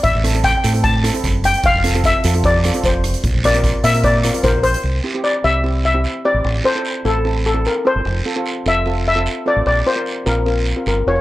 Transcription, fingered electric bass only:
X:1
M:4/4
L:1/16
Q:1/4=150
K:Cmix
V:1 name="Fingered electric bass" clef=bass
A,,, A,,,4- A,,, A,,6 ^F,,,4 | F,,, F,,,4- F,,, F,,6 F,,,4 | B,,, B,,,4- B,,, B,,6 B,,,4 | C,,2 z4 C,,8 z A,,, |
A,,,2 z4 A,,,8 z G,,, | F,,,2 z4 F,,,8 z A,,, | B,,,2 z4 B,,,6 G,,,2 F,,,2 |]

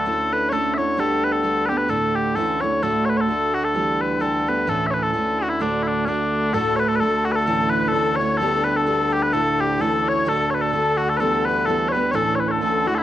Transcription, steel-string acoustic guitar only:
X:1
M:2/4
L:1/8
Q:"Swing" 1/4=129
K:D
V:1 name="Steel-string acoustic guitar"
[A,CEA]2 [A,CEA] [CEA] | [G,B,DG]2 [G,B,DG] [B,DG] | [A,,D,A,DE]2 [E,A,CE] [A,CE] | [D,,A,,D,A,DF]2 [D,A,DF]2 |
[E,G,B,G]2 [E,G,B,G] [G,B,G] | [A,,E,A,CE]2 [E,A,CE]2 | [D,,A,,D,A,DF]2 [D,A,DF]2 | [D,,A,,D,A,DF]2 [D,A,DF]2 |
[A,,E,A,CE]2 [E,A,CE] [A,CE] | [G,B,DG]2 [G,B,DG]2 | [A,,D,A,DE]2 [E,A,CE]2 | [D,,A,,D,A,DF]2 [D,A,DF]2 |
[E,G,B,G]2 [E,G,B,G] [G,B,G] | [A,,E,A,CE]2 [E,A,CE] [A,CE] |]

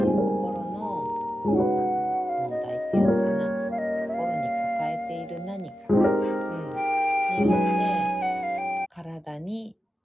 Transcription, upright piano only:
X:1
M:4/4
L:1/8
Q:"Swing 16ths" 1/4=81
K:Ab
V:1 name="Upright piano"
[G,A,CEAB]4 [^G,D^D^F=B]4 | [G,B,DFB]8 | [A,CEGB]4 [^F,^G,D^D=B]4 |]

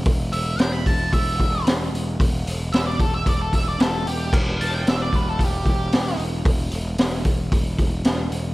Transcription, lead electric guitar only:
X:1
M:4/4
L:1/16
Q:1/4=112
K:Em
V:1 name="Lead electric guitar"
z2 e2 g b a2 e4 z4 | z4 e d A e d A e d A2 G2 | z2 a g e d B A G2 G4 z2 | z16 |]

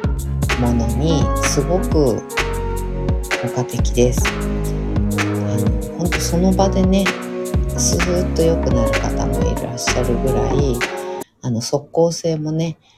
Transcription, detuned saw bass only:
X:1
M:4/4
L:1/8
Q:"Swing 16ths" 1/4=128
K:C#mix
V:1 name="Detuned saw bass" clef=bass
C,,3 C,,2 G,,,3 | z2 F,,, F,,,2 z3 | G,,,3 G,,,2 G,,3 | z2 B,,, B,,,2 z3 |
C,,3 C,,2 G,,,3 | z2 F,,, F,,,2 z3 |]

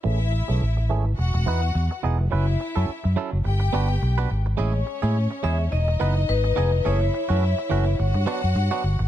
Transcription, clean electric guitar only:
X:1
M:4/4
L:1/16
Q:"Swing 16ths" 1/4=106
K:Alyd
V:1 name="Clean electric guitar"
[E,A,CG] z2 [E,A,CG] z2 [E,A,CG] z3 [E,B,DB] z3 [E,B,DG] z | [F,CEB] z2 [F,CEA] z2 [F,CEA] z3 [B,=DFB] z2 [B,DFB] z2 | [G,CEG] z2 [G,CEG] z2 [G,CEG] z3 [E,B,DB] z3 [E,B,DG] z | [E,A,CG] z2 [E,A,CF] z2 [E,A,CF] z3 [F,B,=DF] z2 [F,B,DF] z2 |]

